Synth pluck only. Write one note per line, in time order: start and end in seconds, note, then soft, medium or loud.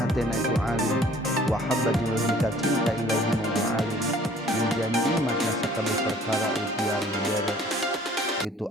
0.10 0.42 G5 medium
0.44 0.76 G5 loud
0.79 0.98 A5 medium
1.02 1.16 G5 loud
1.37 1.51 A5 loud
1.71 1.91 A#5 loud
1.94 2.26 F5 medium
2.29 2.61 F5 loud
2.63 2.83 G5 loud
2.86 3.00 F5 loud
3.10 3.41 G5 loud
3.44 3.58 F5 medium
3.79 4.11 F5 medium
4.13 4.45 F5 loud
4.48 4.68 G5 medium
4.71 4.85 F5 loud
4.94 5.26 G5 loud
5.29 5.43 F5 medium
5.63 5.95 F5 medium
5.98 6.30 F5 loud
6.33 6.52 G5 medium
6.56 6.70 F5 loud
6.79 7.11 G5 loud
7.13 7.27 F5 medium
7.48 7.80 F5 medium
7.83 8.15 F5 loud
8.17 8.37 G5 loud
8.40 8.45 F5 loud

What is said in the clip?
hatena itu alim. wahaba jeung leuwih mika cinta ilaahi munggu alim. Min jami'i matina sakabeh perkara utian dibere itu